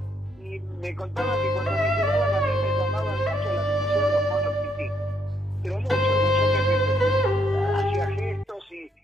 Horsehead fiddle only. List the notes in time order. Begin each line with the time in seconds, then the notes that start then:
1.17 C5
1.66 E5
2.03 D5
2.32 C5
3.03 C5
3.26 E5
3.32 D5
5.90 C5
7.00 C5
7.26 G4